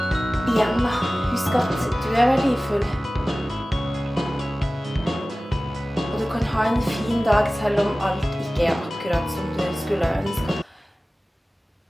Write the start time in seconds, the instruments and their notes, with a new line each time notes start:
Already playing: clean electric guitar F#3 B3 E4 C#5
0.03 glockenspiel F#6
0.11 fingered electric bass B1, clean electric guitar B2 D#4, kick, closed hi-hat
0.15 glockenspiel E6
0.33 clean electric guitar F#3, kick, closed hi-hat
0.48 glockenspiel C#6
0.56 clean electric guitar B3 C#5, glockenspiel B5, snare, closed hi-hat
0.79 clean electric guitar E4 B4, kick, closed hi-hat
0.93 glockenspiel D#6
1.01 fingered electric bass F#2, clean electric guitar B2 C#5, glockenspiel E6, snare
1.24 clean electric guitar B3, kick
1.46 clean electric guitar A2 E5, mid tom
1.59 snare
1.69 fingered electric bass B1, clean electric guitar B2 C#5, snare
1.81 floor tom
1.92 fingered electric bass C#2, clean electric guitar C#3 B3 B4, kick, crash
2.15 clean electric guitar G#4, closed hi-hat
2.26 clean electric guitar B4
2.37 clean electric guitar G#3 C#5, snare, closed hi-hat
2.59 clean electric guitar E4, closed hi-hat
2.81 fingered electric bass C#2, clean electric guitar B4, kick, closed hi-hat
2.93 fingered electric bass C#2, kick
3.04 clean electric guitar G#2 B4, closed hi-hat
3.16 fingered electric bass C#2, kick
3.26 clean electric guitar C#5, snare, closed hi-hat
3.49 fingered electric bass G#1, clean electric guitar E4, closed hi-hat
3.72 fingered electric bass C#2, clean electric guitar C#3 B3 C#5, kick, closed hi-hat
3.94 clean electric guitar G#4, closed hi-hat
4.06 clean electric guitar B4
4.17 clean electric guitar G#3 B4, snare, closed hi-hat
4.39 clean electric guitar E4 C#5, closed hi-hat
4.61 fingered electric bass C#3, clean electric guitar B4 E5, kick, closed hi-hat
4.84 clean electric guitar G#2 D#5, closed hi-hat
4.95 fingered electric bass E2, kick
5.06 clean electric guitar C#5, snare, closed hi-hat
5.29 clean electric guitar E4 B4, snare, closed hi-hat
5.51 fingered electric bass C#2, clean electric guitar C#3 B3 B4, kick, closed hi-hat
5.74 clean electric guitar B4, closed hi-hat
5.96 clean electric guitar G#3 C#5, snare, closed hi-hat
6.19 clean electric guitar E4, closed hi-hat
6.41 fingered electric bass C#2, clean electric guitar B4, kick, closed hi-hat
6.53 fingered electric bass C#2, kick
6.64 clean electric guitar G#2 B4, closed hi-hat
6.76 fingered electric bass C#2, kick
6.86 clean electric guitar C#5, snare, closed hi-hat
7.09 fingered electric bass G#1, clean electric guitar E4, closed hi-hat
7.32 fingered electric bass C#2, clean electric guitar C#3 B3 C#5, kick, closed hi-hat
7.55 clean electric guitar G#4, closed hi-hat
7.66 clean electric guitar B4
7.77 clean electric guitar G#3 B4, snare, closed hi-hat
8.00 clean electric guitar E4 C#5, closed hi-hat
8.22 fingered electric bass C#3, clean electric guitar G#4 E5, kick, closed hi-hat
8.34 clean electric guitar B4
8.45 clean electric guitar G#2 D#5, closed hi-hat
8.57 fingered electric bass E2, kick
8.68 clean electric guitar C#5, snare, closed hi-hat
8.90 clean electric guitar E4 B4, snare, closed hi-hat
9.13 fingered electric bass D#2, clean electric guitar D#3 C#4 B4, kick, closed hi-hat
9.36 clean electric guitar A4, closed hi-hat
9.58 clean electric guitar F#3 C#5, snare, closed hi-hat
9.81 clean electric guitar F#4, closed hi-hat
10.03 fingered electric bass D#2, clean electric guitar A4, kick, closed hi-hat
10.15 fingered electric bass D#2, kick
10.25 clean electric guitar A2 B4, closed hi-hat
10.37 fingered electric bass D#2, kick
10.48 clean electric guitar C#5, snare, closed hi-hat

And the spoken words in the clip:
igjen, da. Husk at du er verdifull. Og du kan ha en fin dag selv om alt ikke er akkurat som du skulle ønska.